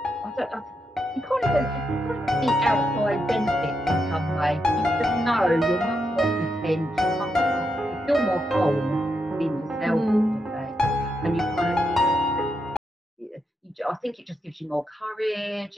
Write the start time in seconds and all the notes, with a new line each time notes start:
Already playing: C#2 C#3 C#4 F4 A#5
0.05 G#5
0.97 F#5
1.43 C#2 F5
1.88 G#2
2.28 C#3 F#5
2.48 A#5
2.66 C#4 G#5
3.11 F4
3.29 F#5
3.47 C#4 F5
3.87 F#2 F#5
4.29 F#3
4.65 D#3 G#5
4.85 F5
5.04 A#3 F#5
5.46 A#4
5.62 D#5
5.81 A#3 F5
6.18 D#5
6.23 G#2
6.62 D#3
6.98 F#3 F#5
7.35 C4 F5
7.78 G#4
8.15 C4 D#5
8.51 G#2 C5
8.92 D#3
9.30 F#3
9.70 C4
10.08 G#4
10.45 C4
10.80 C#2 G#5
11.22 G#2
11.39 F#5
11.58 F3 F5
11.77 G#5
11.96 C#4 A#5
12.39 G#4